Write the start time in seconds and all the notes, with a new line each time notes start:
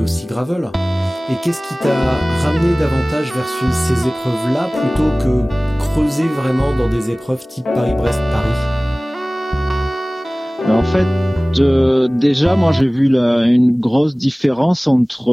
Already playing: E2 B3 D4 G4 F#5
0.74 F#2 E4
1.48 G4
1.80 A3 B3
1.84 E4 F#4 B4
2.03 D2
2.21 E2
2.57 D2 A4
3.31 F#4
3.67 E2
4.03 E4
4.73 A3 B3
4.77 D4 E4
4.85 F#4
4.95 G1
5.14 A1
5.50 G1 D4
5.87 E4
6.23 F#4
6.60 A1
7.65 A3 C#5
7.69 D4 F#4
7.89 B1
8.06 C#2 D4
8.43 B1
9.15 F#4
9.53 C#2
9.70 F#4
10.25 E4
10.59 B3 D4 G4
10.63 D4 F4
10.71 F#4
10.81 E2
10.99 F#2
11.36 E2
12.46 F#2 E4